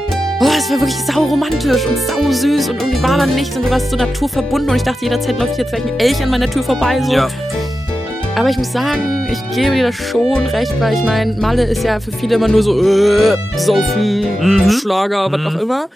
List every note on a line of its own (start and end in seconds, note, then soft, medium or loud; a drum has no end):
0.08 0.65 F2 medium
0.08 0.29 F3 medium
0.08 0.29 C4 medium
0.08 0.29 D#4 medium
0.08 1.13 G4 medium
0.08 0.30 A4 medium
0.08 0.43 G5 loud
0.43 0.55 F3 medium
0.43 0.55 C4 medium
0.43 0.55 D#4 medium
0.43 0.55 A4 loud
0.43 1.34 A5 loud
0.79 1.36 C2 medium
0.79 1.00 F3 medium
0.79 1.00 C4 medium
0.79 1.00 D#4 medium
0.79 1.01 A4 medium
1.14 1.26 F3 medium
1.14 1.26 C4 medium
1.14 1.26 D#4 medium
1.14 1.52 F4 medium
1.14 1.26 A4 loud
1.50 2.07 A#1 medium
1.50 1.72 D3 medium
1.50 1.72 F3 medium
1.50 1.72 A#3 medium
1.50 1.72 D4 medium
1.50 2.50 A4 loud
1.50 1.72 A4 medium
1.50 1.57 F5 loud
1.73 2.09 C5 loud
1.86 1.97 D3 medium
1.86 1.97 F3 medium
1.86 1.97 A#3 medium
1.86 1.97 D4 medium
1.86 1.97 A4 loud
2.09 2.54 D5 medium
2.21 2.78 F2 medium
2.21 2.42 D3 medium
2.21 2.43 F3 medium
2.21 2.43 A#3 medium
2.21 2.43 D4 medium
2.21 2.43 A4 medium
2.50 2.59 A4 medium
2.57 2.68 D3 medium
2.57 2.68 F3 medium
2.57 2.68 A#3 medium
2.57 2.68 D4 medium
2.57 2.93 G4 medium
2.57 2.68 A4 loud
2.80 2.95 F5 medium
2.92 3.49 D2 medium
2.92 3.13 D3 medium
2.92 3.13 F3 medium
2.92 3.13 C4 medium
2.92 3.13 D4 medium
2.92 3.64 F4 medium
2.92 3.13 G#4 medium
2.92 3.05 D5 loud
3.07 3.20 C5 medium
3.20 3.31 D5 medium
3.28 3.39 D3 medium
3.28 3.39 F3 medium
3.28 3.39 C4 medium
3.28 3.39 D4 medium
3.28 3.39 G#4 medium
3.28 3.51 C5 medium
3.51 3.66 A#4 medium
3.62 4.19 G1 medium
3.62 3.84 D3 medium
3.62 3.84 F3 medium
3.62 3.84 B3 medium
3.62 3.84 D4 medium
3.62 4.19 G4 medium
3.62 3.84 G4 medium
3.62 4.21 B4 medium
3.99 4.10 D3 medium
3.99 4.10 F3 medium
3.99 4.10 B3 medium
3.99 4.10 D4 medium
3.99 4.10 G4 medium
4.33 4.67 E1 medium
4.33 4.54 E3 medium
4.33 4.54 B3 medium
4.33 4.55 D4 medium
4.33 4.55 G4 medium
4.55 4.71 A4 medium
4.68 4.89 G1 medium
4.68 4.80 E3 medium
4.68 4.80 B3 medium
4.68 4.80 D4 medium
4.68 4.80 G4 medium
4.68 5.26 B4 medium
5.04 5.38 A1 medium
5.04 5.25 E3 medium
5.04 5.25 B3 medium
5.04 5.25 D4 medium
5.04 5.25 G4 medium
5.26 5.38 B3 soft
5.26 5.39 D4 soft
5.26 5.39 G4 medium
5.26 5.42 C5 medium
5.39 5.74 B1 medium
5.39 5.51 E3 medium
5.39 5.51 B3 medium
5.39 5.51 D4 medium
5.39 5.51 G4 medium
5.39 5.61 D5 medium
5.74 6.09 E1 medium
5.74 5.96 E3 medium
5.74 5.96 B3 medium
5.74 5.96 D4 medium
5.74 5.96 G#4 medium
5.98 6.13 D5 medium
6.10 6.44 G#1 medium
6.10 6.22 E3 medium
6.10 6.22 B3 medium
6.10 6.22 D4 medium
6.10 6.22 G#4 medium
6.10 6.66 E5 medium
6.45 6.80 B1 medium
6.45 6.67 E3 medium
6.45 6.67 B3 medium
6.45 6.67 D4 medium
6.45 6.66 G#4 medium
6.67 6.82 B3 soft
6.67 6.82 D4 medium
6.67 6.81 G#4 medium
6.67 6.83 F#5 medium
6.81 7.16 E2 medium
6.81 6.93 E3 medium
6.81 6.93 B3 medium
6.81 6.93 D4 medium
6.81 6.93 G#4 loud
6.81 7.03 G#5 medium
7.16 7.51 C2 medium
7.16 7.38 E3 medium
7.16 7.38 G3 medium
7.16 7.38 C4 medium
7.16 7.38 E4 medium
7.16 7.38 A4 medium
7.37 7.52 D5 medium
7.50 7.86 D2 medium
7.50 7.63 E3 medium
7.50 7.63 G3 medium
7.50 7.63 C4 medium
7.50 7.63 E4 medium
7.50 7.64 A4 medium
7.50 8.09 E5 medium
7.87 8.07 E2 medium
7.87 8.08 E3 medium
7.87 8.08 G3 medium
7.87 8.08 C4 medium
7.87 8.09 E4 medium
7.87 8.08 A4 medium
8.07 8.22 C4 soft
8.07 8.22 E4 medium
8.07 8.22 A4 medium
8.07 8.22 F#5 medium
8.07 muted upright bass stroke soft
8.20 8.57 G2 medium
8.20 8.34 E3 medium
8.20 8.34 G3 medium
8.20 8.34 C4 medium
8.20 8.34 E4 medium
8.20 8.34 A4 loud
8.20 8.43 G5 medium
8.58 8.79 B2 medium
8.58 8.92 B2 medium
8.58 8.79 F#3 medium
8.58 8.79 A3 medium
8.58 8.79 D#4 medium
8.58 8.79 F#4 medium
8.77 8.94 E5 medium
8.93 9.27 G2 medium
8.93 9.04 B2 medium
8.93 9.04 F#3 medium
8.93 9.04 A3 medium
8.93 9.04 D#4 medium
8.93 9.05 F#4 medium
8.93 9.50 F#5 medium
9.28 9.63 A2 medium
9.28 9.49 B2 medium
9.28 9.49 F#3 medium
9.28 9.49 A3 medium
9.28 9.49 D#4 medium
9.28 9.48 F#4 medium
9.49 9.62 A3 soft
9.49 9.62 D#4 medium
9.49 9.63 F#4 soft
9.49 9.63 G5 medium
9.63 9.98 F#2 medium
9.63 9.74 B2 medium
9.63 9.75 F#3 medium
9.63 9.75 A3 medium
9.63 9.75 D#4 medium
9.63 9.75 F#4 medium
9.63 9.76 A5 medium
9.99 10.34 E2 medium
9.99 10.20 E3 medium
9.99 10.20 B3 medium
9.99 10.20 D4 medium
9.99 10.20 G4 medium
10.20 10.72 D5 medium
10.35 10.69 D2 medium
10.35 10.46 E3 medium
10.35 10.46 B3 medium
10.35 10.46 D4 medium
10.35 10.46 G4 loud
10.70 11.04 C#2 medium
10.70 10.90 C#3 medium
10.70 10.90 G#3 medium
10.70 10.91 B3 medium
10.70 10.91 F4 medium
10.70 10.90 G#4 medium
10.70 10.90 C#5 medium
10.91 11.06 B3 soft
10.91 11.05 F4 medium
10.91 11.05 G#4 medium
10.91 11.04 F5 loud
11.05 11.40 G#1 medium
11.05 11.17 C#3 medium
11.05 11.17 G#3 medium
11.05 11.17 B3 medium
11.05 11.17 F4 loud
11.05 11.17 G#4 loud
11.41 11.75 F#1 medium
11.41 11.62 C3 medium
11.41 11.61 E3 medium
11.41 11.62 A3 medium
11.41 11.62 E4 medium
11.41 11.62 F#4 medium
11.76 12.10 A1 medium
11.76 11.87 C3 medium
11.76 11.87 E3 medium
11.76 11.87 A3 medium
11.76 11.87 E4 medium
11.76 11.87 F#4 medium
12.11 12.45 B1 medium
12.11 12.32 B2 medium
12.11 12.32 F#3 medium
12.11 12.33 A3 medium
12.11 12.33 D#4 medium
12.11 12.32 F#4 medium
12.33 12.47 A3 soft
12.33 12.47 D#4 medium
12.33 12.46 F#4 medium
12.46 12.80 C2 medium
12.46 12.58 B2 medium
12.46 12.58 F#3 medium
12.46 12.59 A3 medium
12.46 12.59 D#4 medium
12.46 12.59 F#4 loud
12.82 13.16 E2 medium
12.82 13.03 E3 medium
12.82 13.03 B3 medium
12.82 13.03 D4 medium
12.82 13.03 G4 medium
13.04 13.54 E5 loud
13.17 13.51 G2 loud
13.17 13.29 E3 medium
13.17 13.29 B3 medium
13.17 13.29 D4 loud
13.17 13.29 G4 loud
13.51 13.86 D3 medium
13.51 13.74 E3 medium
13.51 13.74 B3 medium
13.51 13.74 D4 medium
13.51 13.73 G4 medium
13.51 13.73 D5 medium
13.74 13.87 B3 medium
13.74 13.87 D4 medium
13.74 13.87 G4 medium
13.74 13.82 F#5 loud
13.87 14.21 B2 medium
13.87 13.99 E3 medium
13.87 13.99 B3 loud
13.87 13.99 D4 loud
13.87 13.99 G4 loud
14.22 14.57 G2 medium
14.22 14.43 D3 medium
14.22 14.44 F3 medium
14.22 14.43 B3 medium
14.22 14.44 D4 medium
14.22 14.44 G4 medium
14.22 14.43 F5 medium
14.45 14.60 E5 loud
14.57 14.72 E2 medium
14.57 14.69 D3 medium
14.57 14.69 F3 medium
14.57 14.69 B3 medium
14.57 14.69 D4 medium
14.57 14.69 G4 loud
14.57 14.72 F5 medium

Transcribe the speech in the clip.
oh, es war wirklich sau romantisch und sau süß und irgendwie Mhm. war dann nichts und du warst so naturverbunden und ich dachte, jederzeit läuft hier vielleicht ein Elch an meiner Tür vorbei, so. Ja. Aber ich muss sagen, ich gebe dir das schon recht, weil ich meine, Malle ist ja für viele immer nur so, äh, Saufen, Schlager, was auch immer.